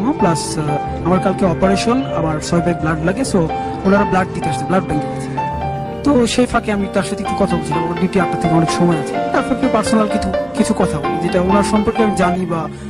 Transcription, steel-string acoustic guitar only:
0.00 1.60 F3 medium
0.00 1.36 G4 soft
0.00 1.12 A4 medium
0.19 1.12 A3 medium
0.67 1.59 C3 medium
0.91 1.61 C4 soft
1.13 1.58 A3 medium
1.13 1.61 A4 medium
1.37 1.58 G4 medium
1.60 2.55 F3 medium
1.60 2.07 A#3 medium
1.60 2.79 C4 medium
1.60 1.84 D5 medium
1.86 3.01 D5 medium
2.08 3.00 A#3 medium
2.55 3.48 F3 medium
2.80 4.67 C4 medium
3.02 3.47 A#3 medium
3.02 3.25 D5 medium
3.26 3.47 D5 medium
3.48 5.37 F3 medium
3.48 4.91 A4 medium
3.73 3.85 E4 soft
3.85 5.14 G4 soft
3.97 4.90 A3 medium
4.45 5.36 C3 medium
4.68 5.39 C4 soft
4.91 5.36 A3 medium
4.91 5.38 A4 medium
5.15 5.41 G4 soft
5.38 6.31 F3 medium
5.38 6.79 D5 medium
5.62 7.03 G4 soft
5.85 6.78 A#3 medium
6.32 7.25 F3 medium
6.56 7.24 D4 soft
6.79 7.24 A#3 medium
6.79 7.24 D5 medium
7.04 7.24 G4 soft
7.25 9.15 F3 medium
7.25 8.68 A4 medium
7.50 8.91 G4 soft
7.73 8.67 A3 medium
8.20 9.12 C3 medium
8.45 10.33 C4 soft
8.68 9.13 A3 medium
8.68 9.16 A4 medium
8.92 9.13 G4 soft
9.16 10.08 F3 medium
9.16 9.39 D5 medium
9.40 10.56 D5 medium
9.62 10.54 A#3 medium
10.09 11.01 F3 medium
10.34 12.22 C4 soft
10.56 11.01 A#3 medium
10.56 10.78 D5 medium
10.79 11.01 D5 medium
11.03 12.35 F3 medium
11.03 12.35 A4 medium
11.28 12.35 G4 soft
11.51 12.35 A3 medium
11.99 12.35 C3 medium
12.23 12.35 C4 soft

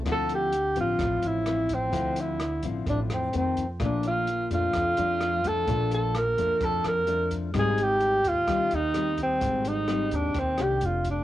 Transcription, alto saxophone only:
0.12 0.31 A4 medium
0.35 0.76 G4 medium
0.80 1.28 F4 medium
1.27 1.76 E4 medium
1.74 2.22 C4 medium
2.21 2.65 E4 medium
2.90 3.00 D4 medium
3.14 3.34 C4 medium
3.37 3.68 C4 medium
3.84 4.04 D4 medium
4.07 4.49 F4 medium
4.54 5.49 F4 medium
5.47 5.92 A4 loud
5.94 6.19 A4 medium
6.18 6.66 A#4 loud
6.64 6.89 A4 medium
6.88 7.33 A#4 medium
7.59 7.84 G#4 loud
7.83 8.30 G4 loud
8.28 8.76 F4 loud
8.75 9.20 D#4 medium
9.23 9.70 C4 medium
9.68 10.16 D#4 medium
10.15 10.41 D4 medium
10.39 10.64 C4 medium
10.62 10.87 G4 medium
10.85 11.07 F4 medium
11.10 11.23 D4 medium

